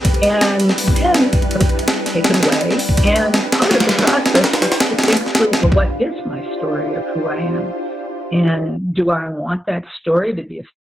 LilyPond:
<<
  \new Staff \with { instrumentName = "String machine" } { \time 4/4 \key d \dorian \tempo 4 = 164 << { <d' g' b'>1~ | <d' g' b'>1~ | <d' g' b'>1~ | <d' g' b'>2.~ <d' g' b'>8 <d' e' f' g' c''>8~ |
<d' e' f' g' c''>1~ | <d' e' f' g' c''>1 | } \\ { <g e'>1~ | <g e'>1 | <f' g'>1~ | <f' g'>2.~ <f' g'>8 r8 |
r1 | r1 | } >> }
  \new DrumStaff \with { instrumentName = "Drums" } \drummode { \time 4/4 <bd cymr>16 cymr16 cymr8 <cymr sn>8 cymr16 sn16 hho16 bd16 cymr8 <cymr sn>8 <bd cymr>16 cymr16 | cymr16 <bd cymr>16 cymr16 cymr16 <cymr sn>8 <cymr sn>8 <cymr sn>16 <cymr sn>16 <cymr sn>16 <cymr sn>16 cymr16 sn16 hho16 bd16 | <bd cymr>16 cymr16 cymr8 <cymr sn>8 <cymr sn>16 <cymr sn>16 <cymr sn>16 <cymr sn>16 <cymr sn>16 <cymr sn>16 <cymr sn>8 <cymr sn>16 <cymr sn>16 | <cymr sn>16 <cymr sn>16 <cymr sn>16 <cymr sn>16 <cymr sn>8 <cymr sn>32 <cymr sn>32 <cymr sn>32 <cymr sn>32 cymr16 sn16 <cymr sn>8 <cymr sn>16 bd16 bd8 |
r4 r4 r4 r4 | r4 r4 r4 r4 | }
>>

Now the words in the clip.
And then those got taken away. And part of the process was to think through, well, what is my story of who I am? And do I want that story to be a